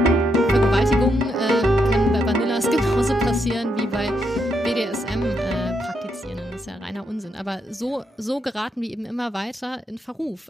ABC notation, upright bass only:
X:1
M:4/4
L:1/8
Q:1/4=209
K:Ablyd
V:1 name="Upright bass" clef=bass
E,,3 A,,,3 B,,,2 | z3 A,,,3 E,,2 | z3 A,,,3 B,,,2 | z3 A,,,3 E,,2 |
z3 A,,,3 B,,,2 | z3 A,,,3 E,,2 | z3 A,,,3 B,,,2 | z3 A,,,3 A,,,2 |]